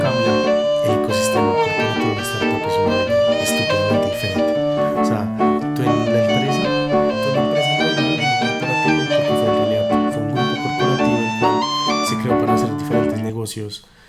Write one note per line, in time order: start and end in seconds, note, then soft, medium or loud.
0.01 0.34 A2 medium
0.01 0.49 C5 medium
0.24 0.40 F#3 medium
0.24 0.41 A3 medium
0.24 0.41 D4 medium
0.24 0.41 F#4 medium
0.43 0.59 F#3 medium
0.43 0.59 A3 medium
0.43 0.60 D4 medium
0.43 0.60 F#4 medium
0.47 0.90 D5 medium
0.63 0.98 D3 medium
0.87 1.04 F#3 medium
0.87 1.04 A3 medium
0.87 1.04 D4 medium
0.87 1.04 F#4 medium
1.09 1.44 A2 medium
1.09 1.38 C5 medium
1.32 1.49 F#3 medium
1.32 1.49 A3 soft
1.32 1.50 D4 soft
1.32 1.50 F#4 medium
1.36 1.59 A#4 medium
1.53 1.85 D#3 medium
1.57 1.81 A4 medium
1.76 1.91 G3 medium
1.76 1.91 A#3 medium
1.76 1.92 D#4 medium
1.76 1.92 G4 medium
1.76 2.01 G4 medium
1.94 2.10 G3 medium
1.94 2.10 A#3 medium
1.94 2.10 D#4 medium
1.94 2.11 G4 medium
1.99 2.19 F#4 medium
2.16 2.50 A#2 medium
2.16 2.44 G4 medium
2.40 2.55 G3 medium
2.40 2.55 A#3 medium
2.40 2.56 D#4 medium
2.40 2.56 G4 medium
2.40 2.65 A4 medium
2.60 2.94 D#3 medium
2.60 2.86 A#4 medium
2.84 3.00 G3 medium
2.84 3.00 A#3 soft
2.84 3.00 D#4 medium
2.84 3.01 G4 medium
2.88 3.05 C5 medium
3.05 3.37 A#2 medium
3.05 3.33 D5 loud
3.26 3.41 G3 medium
3.26 3.42 A#3 medium
3.26 3.42 D#4 soft
3.26 3.42 G4 medium
3.32 3.71 D#5 loud
3.46 3.61 G3 medium
3.46 3.62 A#3 medium
3.46 3.62 D#4 medium
3.46 3.62 G4 medium
3.66 4.00 D#3 medium
3.66 3.95 C5 loud
3.88 4.05 G3 medium
3.88 4.05 A#3 medium
3.88 4.06 D#4 medium
3.88 4.06 G4 medium
3.94 4.14 D5 medium
4.10 4.44 A#2 medium
4.10 4.40 D#5 medium
4.33 4.50 G3 soft
4.33 4.50 A#3 medium
4.33 4.50 D#4 soft
4.33 4.51 G4 medium
4.38 4.79 D5 medium
4.55 4.87 D3 medium
4.77 4.92 F#3 medium
4.77 4.92 A3 soft
4.77 4.92 D4 medium
4.77 4.93 F#4 medium
4.95 5.11 F#3 medium
4.95 5.11 A3 medium
4.95 5.12 D4 medium
4.95 5.12 F#4 medium
5.15 5.50 A2 medium
5.38 5.55 F#3 medium
5.38 5.55 A3 medium
5.38 5.56 D4 medium
5.38 5.56 F#4 medium
5.61 5.95 D3 medium
5.85 6.01 F#3 medium
5.85 6.01 A3 medium
5.85 6.01 D4 soft
5.85 6.01 F#4 medium
5.85 6.08 D#5 medium
6.06 6.37 A2 medium
6.06 6.30 D5 medium
6.27 6.43 F#3 medium
6.27 6.43 A3 medium
6.27 6.43 D4 soft
6.27 6.44 F#4 medium
6.27 6.46 F#5 medium
6.46 6.62 F#3 medium
6.46 6.62 A3 medium
6.46 6.62 D4 soft
6.46 6.63 F#4 medium
6.46 6.66 D#5 medium
6.65 7.00 D3 medium
6.65 6.88 C5 medium
6.88 7.07 F#3 medium
6.88 7.07 A3 medium
6.88 7.07 D4 medium
6.88 7.11 D5 medium
6.93 7.08 F#4 medium
7.09 7.45 A2 medium
7.09 7.36 C5 medium
7.34 7.51 F#3 medium
7.34 7.51 A3 medium
7.34 7.52 D4 medium
7.34 7.52 F#4 medium
7.34 7.57 D5 medium
7.55 7.88 D#3 medium
7.55 7.81 F#5 loud
7.78 7.93 G3 medium
7.78 7.93 A#3 medium
7.78 7.94 D#4 medium
7.78 7.94 G4 medium
7.78 7.99 G5 loud
7.96 8.12 G3 medium
7.96 8.12 A#3 medium
7.96 8.12 D#4 medium
7.96 8.13 G4 medium
7.96 8.17 D#5 medium
8.15 8.50 A#2 medium
8.19 8.41 F#5 loud
8.41 8.57 G3 medium
8.41 8.57 A#3 medium
8.41 8.57 D#4 medium
8.41 8.58 G4 medium
8.41 8.61 G5 medium
8.60 8.95 D#3 medium
8.60 8.89 A5 medium
8.84 9.01 G3 medium
8.84 9.01 A#3 medium
8.84 9.01 D#4 medium
8.84 9.01 G4 medium
8.88 9.11 G5 medium
9.05 9.38 D3 medium
9.09 9.13 D5 medium
9.09 9.24 D#5 medium
9.23 10.13 D5 medium
9.27 9.43 F#3 medium
9.27 9.43 A3 medium
9.27 9.44 D4 medium
9.27 9.44 F#4 medium
9.45 9.62 F#3 medium
9.45 9.62 A3 medium
9.45 9.62 D4 medium
9.45 9.62 F#4 medium
9.65 10.01 A2 medium
9.89 10.06 F#3 medium
9.89 10.07 A3 medium
9.89 10.07 D4 medium
9.89 10.07 F#4 loud
10.11 10.46 D3 medium
10.35 10.52 F#3 soft
10.35 10.52 A3 medium
10.35 10.52 D4 soft
10.35 10.52 F#4 medium
10.35 10.57 G5 medium
10.55 10.88 D3 medium
10.55 10.81 F#5 medium
10.78 10.93 F#3 medium
10.78 10.94 A3 medium
10.78 10.94 D4 medium
10.78 10.94 F#4 medium
10.78 11.00 G5 medium
10.97 11.13 F#3 medium
10.97 11.13 A3 medium
10.97 11.14 D4 medium
10.97 11.14 F#4 medium
10.97 11.45 A5 medium
11.17 11.51 A2 medium
11.41 11.57 F#3 medium
11.41 11.57 A3 medium
11.41 11.57 D4 medium
11.41 11.58 F#4 medium
11.41 11.63 A#5 medium
11.61 11.96 D3 medium
11.61 11.91 C6 medium
11.86 12.02 F#3 medium
11.86 12.02 A3 soft
11.86 12.02 D4 soft
11.86 12.03 F#4 medium
11.86 12.08 D6 medium
12.06 12.38 A2 medium
12.28 12.44 F#3 medium
12.28 12.44 A3 medium
12.28 12.44 D4 medium
12.28 12.45 F#4 medium
12.46 12.62 F#3 medium
12.46 12.63 A3 medium
12.46 12.63 D4 medium
12.46 12.63 F#4 medium
12.67 13.02 D3 medium
12.90 13.07 F#3 medium
12.90 13.07 A3 medium
12.90 13.08 D4 medium
12.90 13.08 F#4 medium
13.12 13.29 A2 medium